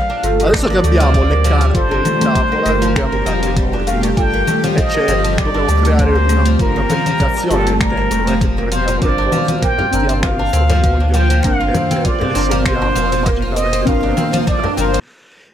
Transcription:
Already playing: G3 A#3 D4 F4 G4 A4 F5
0.10 D4
0.23 G1 A3 F4 A4, closed hi-hat, cabasa
0.40 A3, closed hi-hat, cabasa
0.47 D#5
0.53 D4 D5, finger snap, kick, closed hi-hat, cabasa
0.70 A#3
0.84 D2 A3, closed hi-hat, cabasa
1.00 F3, closed hi-hat, cabasa
1.14 F3, kick, closed hi-hat, cabasa
1.31 A#3
1.44 F3, closed hi-hat, cabasa
1.61 F3, closed hi-hat, cabasa
1.74 G1 G3 F4 A4 C5, kick, closed hi-hat, cabasa
1.91 D4
2.05 A3, closed hi-hat, low conga, cabasa
2.21 A3, closed hi-hat, low conga, cabasa
2.35 D4, kick, closed hi-hat, cabasa
2.52 A#3
2.65 G1 A3 F4 A#4, closed hi-hat, cabasa
2.82 F3, closed hi-hat, cabasa
2.96 F3 A#4, finger snap, kick, closed hi-hat, cabasa
3.12 A#3
3.26 F1 F3, closed hi-hat, cabasa
3.43 F3, closed hi-hat, cabasa
3.57 G3, kick, closed hi-hat, cabasa
3.73 D4
3.87 A3 F5, closed hi-hat, cabasa
4.03 A3, closed hi-hat, cabasa
4.17 G1 C4 D4 F4 A4 G5, kick, closed hi-hat, cabasa
4.34 A#3
4.47 A3, low conga, cabasa
4.64 F3, closed hi-hat, low conga, cabasa
4.78 F3 D#5, kick, closed hi-hat, cabasa
4.94 A#3
5.08 G1 F3 F4 A4, closed hi-hat, cabasa
5.24 F3, closed hi-hat, cabasa
5.38 G3 D5, finger snap, kick, closed hi-hat, cabasa
5.54 D4
5.68 D2 A3, closed hi-hat, cabasa
5.85 A3, closed hi-hat, cabasa
5.99 D4 C5, kick, closed hi-hat, cabasa
6.15 A#3
6.29 A3, closed hi-hat, cabasa
6.46 F3, closed hi-hat, cabasa
6.59 G1 F3 F4 A#4, kick, closed hi-hat, cabasa
6.76 A#3
6.90 F3, closed hi-hat, low conga, cabasa
7.06 F3, closed hi-hat, low conga, cabasa
7.20 G3, kick, closed hi-hat, cabasa
7.37 D4
7.50 G1 A3 F4 G4 A4, closed hi-hat, cabasa
7.67 A3, closed hi-hat, cabasa
7.80 D4 A#4, finger snap, kick, closed hi-hat, cabasa
7.97 A#3
8.11 F1 A3, closed hi-hat, cabasa
8.27 F3, closed hi-hat, cabasa
8.41 F3, kick, closed hi-hat, cabasa
8.58 A#3
8.71 F3 C5, closed hi-hat, cabasa
8.88 F3, closed hi-hat, cabasa
9.00 G1 F3 A#3 C4 D4 F4 C5 D5, kick, closed hi-hat, cabasa
9.04 A#4
9.18 D4
9.32 F3, low conga, cabasa
9.48 F3, closed hi-hat, low conga, cabasa
9.62 A#3 G5, kick, closed hi-hat, cabasa
9.78 F4, frame drum
9.91 G1 C4 D4, closed hi-hat, cabasa
9.95 A#4
10.09 C4, closed hi-hat, cabasa
10.23 F4 F5, finger snap, kick, closed hi-hat, cabasa
10.39 D4
10.53 D2 C4, closed hi-hat, cabasa
10.70 F3, closed hi-hat, frame drum, cabasa
10.84 F3, kick, closed hi-hat, cabasa
11.00 D4
11.14 F3 G5, closed hi-hat, cabasa
11.30 F3, closed hi-hat, cabasa
11.42 G1 A#3 C4 D4 A#4 F5, kick, closed hi-hat, cabasa
11.61 F4
11.74 C4, closed hi-hat, frame drum, low conga, cabasa
11.91 C4, closed hi-hat, low conga, cabasa
12.05 F4 D5, kick, closed hi-hat, cabasa
12.21 D4, frame drum
12.33 G1 C4 D4 A#4, closed hi-hat, cabasa
12.51 F3, closed hi-hat, cabasa
12.65 F3 C5, finger snap, kick, closed hi-hat, cabasa
12.82 D4
12.96 F1 F3, closed hi-hat, cabasa
13.12 F3, closed hi-hat, cabasa
13.26 A#3, kick, closed hi-hat, cabasa
13.42 F4
13.56 C4 D#5, closed hi-hat, cabasa
13.73 C4, closed hi-hat, cabasa
13.85 G1 C4 D4 F4 F5, kick, closed hi-hat, cabasa
13.89 A#4
14.03 D4
14.17 C4, low conga, cabasa
14.33 F3, closed hi-hat, low conga, cabasa
14.47 F3 D5, kick, closed hi-hat, cabasa
14.63 D4, frame drum
14.76 G1 F3 C4 D4 C5, closed hi-hat, cabasa
14.80 A#4
14.94 F3, closed hi-hat, cabasa

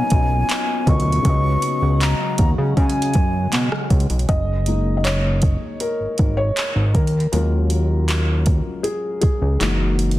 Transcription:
Already playing: B2 F#3 A#3 B3 C#4 D#4 F4 A#4 D#5 G#5
0.10 B1, kick, closed hi-hat
0.49 clap, closed hi-hat
0.86 D2 B2 F#3 C#4 F4 A#4 D#5 C#6, kick, closed hi-hat
1.00 closed hi-hat
1.12 closed hi-hat
1.22 C#2 C#3 F#3 G#3 C#4 F#4, kick, closed hi-hat
1.27 B4 D#5
1.62 closed hi-hat
1.82 C#2
2.01 A#5, clap, closed hi-hat
2.38 D#2, kick, closed hi-hat
2.58 C#3
2.77 C#3 G#5, kick, closed hi-hat
2.90 closed hi-hat
3.02 closed hi-hat
3.14 F#2, kick, closed hi-hat
3.52 B2, clap, closed hi-hat
3.72 cross-stick
3.90 C#2, kick, closed hi-hat
4.00 closed hi-hat
4.10 B1, closed hi-hat
4.19 closed hi-hat
4.29 F#1 D#5, kick, closed hi-hat
4.66 G#3 A#3 D#4, closed hi-hat
4.97 D#5
5.04 C#5, clap, closed hi-hat
5.42 kick, closed hi-hat
5.80 A#4, closed hi-hat
6.00 G#1
6.18 G#1, kick, closed hi-hat
6.37 C#5
6.57 clap, closed hi-hat
6.76 G#1
6.94 D#2 A#4, kick, closed hi-hat
7.07 closed hi-hat
7.20 closed hi-hat
7.32 D#2 F#3 G#3 C#4 F4 A#4, closed hi-hat
7.70 closed hi-hat
8.08 clap, closed hi-hat
8.46 kick, closed hi-hat
8.83 G#4, closed hi-hat
9.21 C#2 G#4, kick, closed hi-hat
9.42 C#2
9.59 F#1 E3 G#3 A#3 D#4 F#4, clap, closed hi-hat
9.99 closed hi-hat
10.11 closed hi-hat

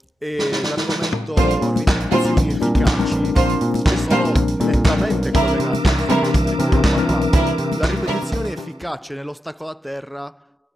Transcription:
0.39 snare
0.52 snare
0.63 snare
0.77 snare
0.89 snare
1.02 snare
1.12 mid tom
1.37 A#1 G3 C4 D4 F4 A#4 C5, kick, closed hi-hat, muted conga
1.50 closed hi-hat, muted conga
1.62 A#2, closed hi-hat
1.76 closed hi-hat, high conga
1.87 A#1, kick, snare, clap, muted conga
2.00 closed hi-hat
2.11 A#2 G3 C4 D4 E4 F4 C5, closed hi-hat, low conga
2.25 A#2, closed hi-hat
2.37 A#1, kick, closed hi-hat, low conga
2.50 closed hi-hat, muted conga
2.60 A#2 G3 C4 D4 A#4, closed hi-hat, high conga
2.75 A#2, kick, closed hi-hat
2.85 A#1, kick, snare, clap, muted conga, high conga
2.98 G3 C4 D4 A#4, closed hi-hat, high conga
3.12 A1, closed hi-hat, low conga
3.25 closed hi-hat
3.35 A#1 G3 C4 D4 F4 A#4 C5, kick, closed hi-hat, muted conga
3.49 closed hi-hat, muted conga
3.61 A#2, closed hi-hat
3.74 closed hi-hat, high conga
3.86 A#1, kick, snare, clap
3.99 closed hi-hat, muted conga
4.10 A#2 G3 C4 D4 F4 A#4 C5, closed hi-hat, low conga
4.25 A#2, closed hi-hat
4.35 A#1, kick, closed hi-hat, low conga
4.48 closed hi-hat
4.60 A#2 G3 C4 D4 A4, closed hi-hat, high conga
4.73 A#2, kick, closed hi-hat
4.84 A#1 F5, kick, snare, clap, muted conga, high conga
4.98 closed hi-hat, high conga
5.10 B1 A#4, closed hi-hat, low conga
5.23 closed hi-hat
5.34 C2 D3 G3 C4 D4 E4 A#4 E5 D6, kick, closed hi-hat
5.40 E3
5.48 closed hi-hat
5.60 C3, closed hi-hat
5.73 closed hi-hat, high conga
5.85 C2, kick, snare, clap, muted conga
5.98 closed hi-hat, muted conga
6.09 C3 E3 G3 C4 D4 E4 A#4, closed hi-hat, low conga
6.22 C3, snare, closed hi-hat
6.34 C2, kick, closed hi-hat, muted conga, low conga
6.47 closed hi-hat
6.59 C3 E3 C4 D4 A#4, closed hi-hat, high conga
6.72 C3, kick, closed hi-hat
6.84 C2, kick, snare, clap, high conga
6.97 E3 C4 D4 A#4, closed hi-hat, high conga
7.09 B1, closed hi-hat, low conga
7.21 closed hi-hat
7.32 C2 E3 G3 C4 D4 E4 A4 A#4, kick, closed hi-hat, muted conga
7.40 A#4
7.46 closed hi-hat
7.58 C3, closed hi-hat
7.72 closed hi-hat, high conga
7.83 C2, kick, snare, clap, muted conga
7.96 closed hi-hat, muted conga, high conga
8.07 C3 E3 G3 C4 D4 E4 A#4, open hi-hat, low conga
8.21 C3, closed hi-hat
8.32 C2, kick, closed hi-hat, low conga
8.45 closed hi-hat
8.57 C3 E3 C4 D4 G4, closed hi-hat, high conga
8.69 C3, closed hi-hat
8.81 C2, kick, snare, clap, muted conga, high conga
8.94 E3 C4 D4 A#4, closed hi-hat, high conga
9.05 B1, open hi-hat, low conga
9.18 closed hi-hat

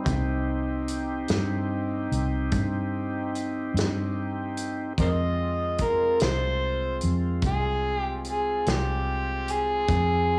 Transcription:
0.04 C2 C4 D#4 G4, kick, closed hi-hat
0.88 closed hi-hat
1.28 G2, snare, closed hi-hat
2.12 C2, closed hi-hat
2.52 G2, kick, closed hi-hat
3.35 closed hi-hat
3.74 G2, closed hi-hat
3.79 snare
4.57 closed hi-hat
4.98 F2 G#3 C4 F4 A#4 C5 D#5, kick, closed hi-hat
5.78 kick, closed hi-hat
5.84 A#4
6.20 C2 C5, snare, closed hi-hat
7.01 F2, closed hi-hat
7.42 C2, kick, closed hi-hat
7.47 G#4
7.99 G4
8.25 closed hi-hat
8.29 G#4
8.66 C2 G4, snare, closed hi-hat
9.48 closed hi-hat
9.52 G#4
9.88 F2 C4 F4 G#4, kick, closed hi-hat

